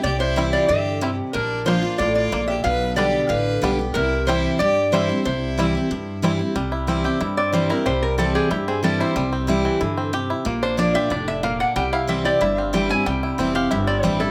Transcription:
<<
  \new Staff \with { instrumentName = "Resonator guitar played with a steel bar" } { \time 4/4 \key c \mixolydian \tempo 4 = 184 d''8 c''4 d''8 e''4. r8 | bes'4 c''4 d''8 d''4 e''8 | f''4 d''4 f''4. r8 | bes'4 c''4 d''4 c''4 |
c''2. r4 | r2 r8 d''8 c''8 bes'8 | c''8 bes'8 a'8 aes'8 g'8 aes'8 a'8 c''8~ | c''8 r2. r8 |
r8 c''8 d''8 e''8 d''8 e''8 f''8 fis''8 | g''8 f''8 e''8 d''8 e''8 f''8 g''8 aes''8 | g''4. f''8 e''8 d''8 c''8 a'8 | }
  \new Staff \with { instrumentName = "Fiddle" } { \time 4/4 \key c \mixolydian g'8 e'4 f'8 g'4. r8 | d'4 f'4 f'8 f'4 g'8 | b'4 g'4 b'4. r8 | e'4 e'4 g'4 e'4 |
e'2. r4 | r1 | r1 | r1 |
r1 | r1 | r1 | }
  \new Staff \with { instrumentName = "Five-string banjo" } { \time 4/4 \key c \mixolydian r4 <g c' e'>8 r4. <g c' e'>8 r8 | r4 <bes d'>8 r4. <bes d'>8 r8 | r4 <g b d'>8 r4. <g b d'>8 r8 | r4 <g c' e'>8 r4. <g c' e'>8 r8 |
r4 <g c' e'>8 r4. <g c' e'>8 r8 | g8 e'8 c'8 g'8 e'8 c'8 g8 e'8 | g4 c'8 g'8 e'8 c'8 g8 e'8 | g8 c'8 e'8 e8 e'8 c'8 g'8 e'8 |
bes8 d'8 d'8 g'8 d'8 d'8 bes8 d'8 | g8 e'8 c'8 g'8 e'8 c'8 g8 e'8 | g8 e'8 c'8 g'8 e'8 c'8 g8 e'8 | }
  \new Staff \with { instrumentName = "Steel-string acoustic guitar" } { \time 4/4 \key c \mixolydian << { r4 <e g c' e'>4 r2 | r4 <f bes d' f'>8 <d' f'>8 r2 | r4 <d g b g'>4 r4 <d g b g'>8 <b g'>8 | r4 <e g c' e'>4 r4 <e g c' e'>8 <c' e'>8 |
r4 <e g c' e'>8 <c' e'>8 r4 <e g c' e'>8 <c' e'>8 | r4 <e g c' e'>8 <c' e'>8 r4 <e g c' e'>8 <c' e'>8 | r4 <e g c' e'>4 r4 <e g c' e'>4 | r4 <e g c' e'>4 r2 |
r4 <f bes d' f'>8 <d' f'>8 r2 | r4 <e g c' e'>8 <c' e'>8 r4 <e g c' e'>8 <c' e'>8 | r4 <e g c' e'>8 <c' e'>8 r4 <e g c' e'>8 <c' e'>8 | } \\ { c2 d4 c4 | bes,2 a,4 bes,4 | b,2 d2 | c2 g,2 |
c2 g,2 | c2 g,2 | c2 g,2 | c2 d4 c4 |
bes,2 a,4 bes,4 | c2 g,2 | c2 g,2 | } >> }
  \new Staff \with { instrumentName = "Upright bass" } { \clef bass \time 4/4 \key c \mixolydian c,2 g,2 | bes,,2 a,,4 bes,,4 | b,,2 a,,4 b,,4 | c,2 g,2 |
c,2 g,2 | c,2 g,2 | c,2 g,2 | c,2 g,2 |
bes,,2 f,,2 | c,2 g,,2 | c,4 f,,4 g,,4 a,,4 | }
>>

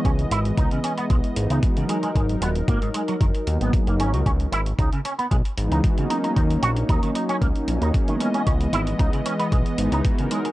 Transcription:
<<
  \new Staff \with { instrumentName = "Analog synth pad" } { \time 4/4 \key cis \dorian \tempo 4 = 114 <e gis b dis''>2~ <e gis b dis''>8 <e gis b dis'>8 <e gis b fis'>16 <fis dis' ais'>8.~ | <fis dis' ais'>2~ <fis dis' ais'>8 <fis ais b dis'>8 <fis ais b gis'>16 <fis dis' ais'>8. | r2 r8 <e gis b dis'>8 <e gis b fis'>16 <fis ais cis' dis'>8.~ | <fis ais cis' dis'>2~ <fis ais cis' dis'>8 <fis ais cis' dis'>8 <fis ais cis' gis'>16 <e gis b dis''>8.~ |
<e gis b dis''>2~ <e gis b dis''>8 <e gis b dis'>8 <e gis b fis'>16 <fis dis' ais'>8. | }
  \new Staff \with { instrumentName = "Clean electric guitar" } { \time 4/4 \key cis \dorian cis'16 r16 e'16 r16 dis'16 cis16 cis'16 b16 gis16 r8 dis'16 r16 cis16 gis16 gis16 | gis16 r16 b16 r16 ais16 gis,16 gis16 fis16 dis16 r8 b16 r16 ais16 cis'16 fis16 | cis'16 r16 e'16 r16 dis'16 cis16 cis'16 b16 gis16 r8 dis'16 r16 cis16 dis'16 dis'16 | dis'16 r16 fis'16 r16 dis'16 dis16 dis'16 cis'16 ais16 r8 dis'16 r16 dis16 cis'16 cis'16 |
cis'16 r16 e'16 r16 dis'16 cis16 cis'16 b16 gis16 r8 dis'16 r16 cis16 gis16 gis16 | }
  \new Staff \with { instrumentName = "Analog synth bass" } { \clef bass \time 4/4 \key cis \dorian cis,8 gis,,8 cis,16 r8. b,,16 r16 gis,,16 cis,16 r4 | gis,,8 dis,,8 gis,,16 r8. fis,,16 r16 dis,16 gis,,16 r16 fis,,16 gis,,16 cis,16 | cis,8 gis,,8 cis,16 r8. b,,16 r16 gis,,16 cis,16 r4 | dis,8 ais,,8 dis,16 r8. cis,16 r16 ais,,16 dis,16 r4 |
cis,8 gis,,8 cis,16 r8. b,,16 r16 gis,,16 cis,16 r4 | }
  \new DrumStaff \with { instrumentName = "Drums" } \drummode { \time 4/4 <hh bd>16 hh16 hh16 hh16 <hh bd>16 hh16 hh16 hh16 <hh bd>16 hh16 hh16 hh16 <hh bd>16 hh16 hh16 hh16 | <hh bd>16 hh16 hh16 hh16 <hh bd>16 hh16 hh16 hh16 <hh bd>16 hh16 hh16 hh16 <hh bd>16 hh16 hh16 hh16 | <hh bd>16 hh16 hh16 hh16 <hh bd>16 hh16 hh16 hh16 <hh bd>16 hh16 hh16 hh16 <hh bd>16 hh16 hh16 hh16 | <hh bd>16 hh16 hh16 hh16 <hh bd>16 hh16 hh16 hh16 <hh bd>16 hh16 hh16 hh16 <hh bd>16 hh16 hh16 hh16 |
<hh bd>16 hh16 hh16 hh16 <hh bd>16 hh16 hh16 hh16 <hh bd>16 hh16 hh16 hh16 <hh bd>16 hh16 hh16 hh16 | }
>>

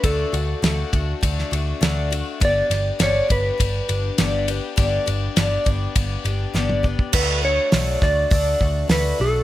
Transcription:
<<
  \new Staff \with { instrumentName = "Clean electric guitar" } { \time 4/4 \key d \major \tempo 4 = 102 a'4. r2 r8 | d''4 cis''8 b'2~ b'8~ | b'2. r4 | b'8 cis''4 d''4. b'8 a'8 | }
  \new Staff \with { instrumentName = "Twelve-string acoustic guitar" } { \time 4/4 \key d \major <d a d' fis'>8 <a d' fis'>8 <d a d' fis'>8 <a d' fis'>8 <d a d' fis'>8 <a d' fis'>8 <d a d' fis'>8 <a d' fis'>8 | <g, d g b d' g'>8 <g b d' g'>8 <g, d g b d' g'>8 <g b d' g'>8 <g b d' g'>8 <g b d' g'>8 <g, d g b d' g'>8 <g b d' g'>8 | <g, d g b d' g'>8 <g b d' g'>8 <g, d g b d' g'>8 <g b d' g'>8 <g b d' g'>8 <g b d' g'>8 <g, d g b d' g'>8 <g b d' g'>8 | <d a d' fis'>8 <a d' fis'>8 <d a d' fis'>8 <a d' fis'>8 <d a d' fis'>8 <a d' fis'>8 <d a d' fis'>8 <a d' fis'>8 | }
  \new Staff \with { instrumentName = "Picked electric bass" } { \clef bass \time 4/4 \key d \major d,8 d,8 d,8 d,8 d,8 d,8 d,4 | g,,8 g,,8 g,,8 g,,8 g,,8 g,,8 g,,4 | g,,8 g,,8 g,,8 g,,8 g,,8 g,,8 g,,4 | d,4 b,,8 d,8 d,8 d,8 d,8 b,,8 | }
  \new DrumStaff \with { instrumentName = "Drums" } \drummode { \time 4/4 <bd cymr>8 cymr8 <cymr sn>8 <bd cymr>8 <bd cymr>16 sn16 cymr8 <cymr sn>8 cymr8 | <bd cymr>8 <cymr sn>8 <cymr sn>8 <bd cymr>8 <bd cymr>8 cymr8 <cymr sn>8 cymr8 | <bd cymr>8 cymr8 <cymr sn>8 <bd cymr>8 <bd cymr>8 cymr8 sn16 toml16 bd16 bd16 | <cymc bd>4 <hho sn>8 <bd sn>8 <hho bd>8 bd8 <hho sn>4 | }
>>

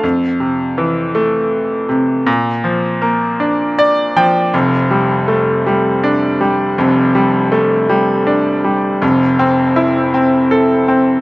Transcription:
<<
  \new Staff \with { instrumentName = "Grand piano" } { \time 6/8 \key g \dorian \tempo 4. = 54 r2. | r2 d''8 g''8 | r2. | r2. |
r2. | }
  \new Staff \with { instrumentName = "Grand piano" } { \clef bass \time 6/8 \key g \dorian f,8 c8 e8 a4 c8 | bes,8 f8 bes8 d'4 f8 | <f,, f,>8 g8 a8 g8 d'8 g8 | <f,, f,>8 g8 a8 g8 d'8 g8 |
<f,, f,>8 c'8 e'8 c'8 a'8 c'8 | }
>>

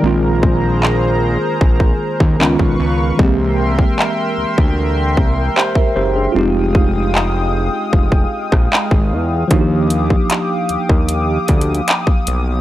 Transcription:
<<
  \new Staff \with { instrumentName = "Analog synth pad" } { \time 4/4 \key ees \major \tempo 4 = 76 << { <aes' bes' bes''>2. <ces'' f'' des'''>4 | <bes' g'' c'''>1 | <aes g'' ees'''>1 | <g' d''' ees'''>1 | } \\ { c''2. r4 | e''1 | f''1~ | f''1 | } >> }
  \new Staff \with { instrumentName = "Tine electric piano" } { \time 4/4 \key ees \major << { r1 | r2. <g' c''>16 <bes' e''>16 <g' c''>16 <d' aes'>16~ | <d' aes'>16 r2. r8. | r1 | } \\ { <ees aes bes c' f'>2. <ees aes ces' des' f'>4 | <e aes bes c' g'>1 | <g aes c' ees' f' g'>1 | <f bes d' ees' ges' g'>1 | } >> }
  \new Staff \with { instrumentName = "Analog synth bass" } { \clef bass \time 4/4 \key ees \major bes,,4.~ bes,,16 r16 bes,,8 r16 ees,16 des,16 ces,16 des,8 | c,4 r8 d,16 d,8. c,8 r8 ges,,8 | f,,4.~ f,,16 r16 f,,8 r16 bes,,16 r16 aes,,16 fes,8 | ees,4 r8 ees,16 ees,8. d,8 r8 ces,8 | }
  \new DrumStaff \with { instrumentName = "Drums" } \drummode { \time 4/4 r8 bd8 hc4 bd16 bd8 bd16 hc16 bd8. | bd8. bd16 hc8. bd16 r8 bd8 hc16 bd8. | r8 bd8 hc4 bd16 bd8 <bd ss>16 hc16 bd8. | <hh bd>8 hh16 bd16 <hc hh>8 hh16 bd16 \tuplet 3/2 { hh16 r16 r16 <hh bd>16 hh16 hh16 } <hc hh>16 bd16 hh8 | }
>>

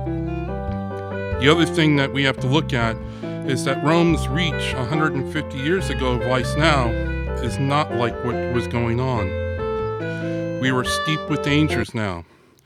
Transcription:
<<
  \new Staff \with { instrumentName = "Alto saxophone" } { \time 4/4 \key c \major \tempo 4 = 142 r8 f'8 g'4. b'8 a'8 g'8 | r1 | r8 f'8 g'4. b'8 a'8 g'8 | r4 b'8 aes'8 a'8 c''8 d''8 b'8 |
c''8 b'8 a'8 aes'8 g'8 f'8 a'8 c''8 | b'8 r4 c''4 a'4 b'8 | c''4 r8 d''4 a'4 b'8 | }
  \new Staff \with { instrumentName = "Grand piano" } { \time 4/4 \key c \major <e e' e''>4 <g g' b'>4 <g g' b'>8 <g g' b'>4 <f f' f''>8~ | <f f' f''>8 <a a' c''>4 <a a' c''>4 <a a' c''>4 <e e' e''>8 | <e e' e''>4 <g g' a'>4 <g g' a'>8 <g g' a'>4 <f f' f''>8~ | <f f' f''>8 <a a' c''>4 <a a' c''>4 <a a' c''>4 <e e' e''>8 |
<e e' e''>4 <g g' b'>4 <g g' b'>8 <g g' b'>4 <f f' f''>8~ | <f f' f''>8 <a a' c''>4 <a a' c''>4 <a a' c''>4 <e e' e''>8 | <e e' e''>4 <g g' a'>4 <g g' a'>8 <g g' a'>4 <f f' f''>8 | }
  \new Staff \with { instrumentName = "Upright bass" } { \clef bass \time 4/4 \key c \major c,4. g,4. f,4~ | f,4. c,4 b,,8 a,,4~ | a,,4. c,4. f,4~ | f,4. c,4 b,,8 c,4~ |
c,4. g,4. f,4~ | f,4. f,4 b,,8 a,,4~ | a,,4. e,4. f,4 | }
>>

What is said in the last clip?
The other thing that we have to look at is that Rome's reach 150 years ago, vice now, is not like what was going on. We were steep with dangers now.